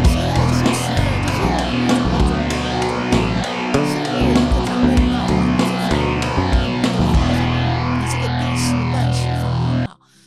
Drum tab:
CC |----------------|----------------|--------------x-|----------------|
RD |x-x-x-x-x-x-x-x-|x-x-x-x-x-x-x-x-|x-x-x-x-x-x-x---|----------------|
SD |----o-------o---|----o-------o---|----o-------oo--|----------------|
BD |o-------------o-|-------------o--|o---------o---o-|----------------|